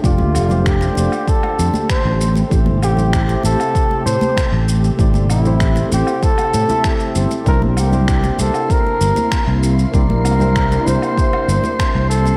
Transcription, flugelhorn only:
X:1
M:4/4
L:1/16
Q:1/4=97
K:Aphr
V:1 name="Flugelhorn"
F4 G4 A4 c3 z | z2 G4 A4 c4 z2 | z2 E4 G2 A6 z2 | B2 G4 A2 B6 z2 |
B6 c8 A2 |]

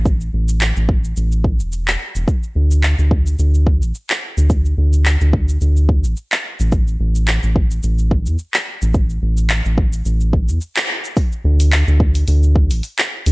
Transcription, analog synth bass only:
X:1
M:4/4
L:1/16
Q:"Swing 16ths" 1/4=108
K:Aphr
V:1 name="Analog synth bass" clef=bass
A,,,2 A,,,3 A,,,3 A,,,3 E,,,3 z E,,, | z2 D,,3 D,,3 D,,3 A,,, z3 D,,- | D,,2 D,,3 D,,3 D,,3 A,,, z3 A,,,- | A,,,2 A,,,3 A,,,3 A,,,3 E,, z3 A,,,- |
A,,,2 A,,,3 A,,,3 A,,,3 E,, z4 | z2 D,,3 D,,3 D,,3 A,,, z3 D,, |]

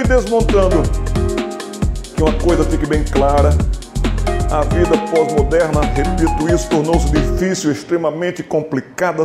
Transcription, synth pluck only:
X:1
M:4/4
L:1/16
Q:"Swing 16ths" 1/4=135
K:Ebdor
V:1 name="Synth pluck"
z16 | z16 | z6 f2 z3 a a z f2 | z4 g g z2 a2 e3 z g2 |
z16 |]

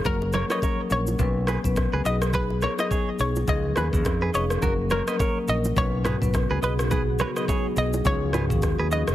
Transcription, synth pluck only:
X:1
M:4/4
L:1/16
Q:"Swing 16ths" 1/4=105
K:F#
V:1 name="Synth pluck"
A z c c z2 c z6 z d z | B z c d2 z c2 d z B z3 c z | z2 A z3 d2 c3 z3 B z | z2 B z3 d2 c3 z3 d z |]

